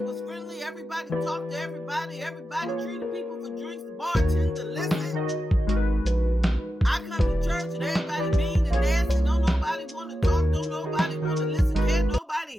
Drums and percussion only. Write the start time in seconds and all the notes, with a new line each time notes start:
4.15 kick, closed hi-hat
4.56 shaker
4.91 snare, closed hi-hat
5.29 shaker
5.51 kick
5.69 closed hi-hat
6.06 closed hi-hat, shaker
6.43 snare, closed hi-hat
6.81 kick
6.85 shaker
7.19 kick, closed hi-hat
7.59 shaker
7.95 snare, closed hi-hat
8.33 kick, shaker
8.55 kick
8.73 closed hi-hat
9.11 closed hi-hat, shaker
9.47 snare, closed hi-hat
9.89 shaker
10.23 kick, closed hi-hat
10.63 shaker
10.99 snare, closed hi-hat
11.36 shaker
11.59 kick
11.76 closed hi-hat
12.14 closed hi-hat, shaker